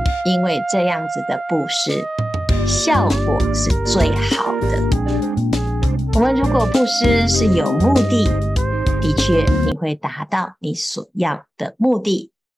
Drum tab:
CC |x---------------|x---------------|----------------|----------------|
HH |----------------|--xxx-xxxxxxxxox|x-xxxxxxx-xxxxox|x-xxxxxxx-xxxxox|
SD |------------o---|----o-------o---|-o--o------oo---|-o--o------oo---|
T2 |--------------o-|----------------|----------------|----------------|
FT |---------------o|----------------|----------------|----------------|
BD |o---------------|o-----o-o-o-----|o-----o-o-----o-|------o-o-o---o-|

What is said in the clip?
因为这样子的布施。效果是最好的。我们如果布施是有目的，的确你会达到你所要的目的。